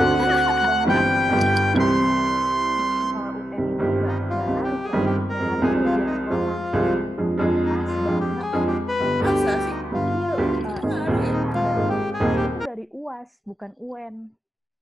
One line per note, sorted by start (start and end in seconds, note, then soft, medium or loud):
0.00 0.83 D2 medium
0.00 0.83 D3 medium
0.00 0.83 A3 medium
0.00 0.84 C4 medium
0.00 0.84 F#4 medium
0.00 0.84 F#5 loud
0.85 1.30 G1 medium
0.85 0.87 G2 medium
0.85 1.30 G2 medium
0.85 1.29 E3 medium
0.85 1.30 G3 medium
0.85 1.30 C4 medium
0.85 1.31 G4 medium
0.89 1.74 G5 loud
1.30 1.75 G1 medium
1.30 1.75 G2 medium
1.30 1.74 D3 medium
1.30 1.73 G3 medium
1.30 1.75 B3 medium
1.30 1.76 G4 medium
1.74 3.49 C2 medium
1.74 3.49 C3 medium
1.74 3.48 E3 medium
1.74 3.49 G3 medium
1.74 3.50 C4 medium
1.74 3.50 G4 medium
1.80 3.10 C6 loud
3.57 3.78 C2 soft
3.57 3.77 C3 soft
3.57 3.77 D#3 soft
3.57 3.78 G3 soft
3.57 3.78 C4 soft
3.57 3.77 G4 soft
3.78 4.45 G1 medium
3.78 4.45 G2 medium
3.78 4.45 D#3 medium
3.78 4.45 G3 medium
3.78 4.46 C4 medium
3.78 4.46 G4 medium
4.09 4.18 D#4 medium
4.30 4.60 F4 medium
4.47 4.68 C2 medium
4.47 4.68 C3 soft
4.47 4.68 D#3 soft
4.47 4.67 G3 soft
4.47 4.68 C4 soft
4.47 4.68 G4 soft
4.64 4.86 G4 medium
4.85 5.05 G#4 medium
4.93 5.13 G1 medium
4.93 5.13 G2 medium
4.93 5.13 D#3 medium
4.93 5.13 G3 medium
4.93 5.13 C4 medium
4.93 5.13 G4 medium
5.06 5.16 G4 medium
5.29 5.64 A#4 medium
5.39 5.59 F2 soft
5.39 5.58 F3 soft
5.39 5.59 G#3 soft
5.39 5.59 C4 soft
5.39 5.59 G#4 soft
5.60 6.26 C2 medium
5.60 6.26 C3 medium
5.60 6.25 F3 medium
5.60 6.25 G#3 medium
5.60 6.26 C4 medium
5.60 5.73 G#4 medium
5.60 6.27 G#4 medium
5.86 5.95 F4 medium
6.07 6.17 D#4 medium
6.30 6.49 F2 medium
6.30 6.49 F3 medium
6.30 6.49 G#3 soft
6.30 6.49 C4 soft
6.30 6.93 F4 medium
6.30 6.49 G#4 soft
6.73 6.93 C2 medium
6.73 6.92 C3 medium
6.73 6.93 F3 medium
6.73 6.93 G#3 medium
6.73 6.93 C4 medium
6.73 6.93 G#4 medium
7.18 7.38 F2 medium
7.18 7.36 F3 medium
7.18 7.37 G#3 soft
7.18 7.37 D4 soft
7.18 7.38 G#4 soft
7.38 8.05 F2 medium
7.38 8.05 F3 medium
7.38 8.05 G#3 medium
7.38 8.06 D4 medium
7.38 8.06 G#4 medium
7.65 7.75 D#4 medium
7.88 8.19 F4 medium
8.08 8.28 F2 medium
8.08 8.28 F3 medium
8.08 8.28 G#3 soft
8.08 8.28 D4 soft
8.08 8.28 G#4 medium
8.21 8.42 G4 medium
8.42 8.64 G#4 medium
8.53 8.73 F2 medium
8.53 8.73 F3 medium
8.53 8.73 G#3 medium
8.53 8.73 D4 medium
8.53 8.73 G#4 medium
8.67 8.77 G4 medium
8.88 9.20 B4 loud
9.00 9.20 G1 medium
9.00 9.20 G2 soft
9.00 9.19 D3 soft
9.00 9.19 G3 soft
9.00 9.19 B3 soft
9.00 9.20 G4 soft
9.20 9.88 D2 medium
9.20 9.88 D3 medium
9.20 9.87 G3 medium
9.20 9.88 B3 medium
9.20 9.88 G4 medium
9.26 9.71 G4 medium
9.71 9.81 D#4 medium
9.91 10.11 G1 soft
9.91 10.11 G2 soft
9.91 10.11 D3 soft
9.91 10.11 G3 soft
9.91 10.11 B3 soft
9.91 10.58 F4 medium
9.91 10.11 G4 soft
10.37 10.57 D2 medium
10.37 10.57 D3 medium
10.37 10.57 G3 medium
10.37 10.57 B3 medium
10.37 10.57 G4 medium
10.83 11.03 G#1 soft
10.83 11.03 G#2 soft
10.83 11.03 D#3 soft
10.83 11.03 A#3 soft
10.83 11.03 C4 soft
10.83 11.03 G#4 soft
11.06 11.72 D#1 medium
11.06 11.73 D#2 medium
11.06 11.72 D#3 medium
11.06 11.72 A#3 medium
11.06 11.73 C4 medium
11.06 11.74 G#4 medium
11.33 11.43 D#4 medium
11.55 11.89 F4 medium
11.76 11.95 G#1 soft
11.76 11.95 G#2 medium
11.76 11.95 D#3 soft
11.76 11.95 A#3 soft
11.76 11.95 C4 soft
11.76 11.95 G#4 soft
11.90 12.10 G4 medium
12.14 12.35 G#4 medium
12.20 12.40 D#1 medium
12.20 12.40 D#2 medium
12.20 12.40 D#3 medium
12.20 12.40 A#3 medium
12.20 12.40 C4 medium
12.20 12.40 G#4 medium
12.36 12.46 G4 medium
12.60 12.66 A#4 loud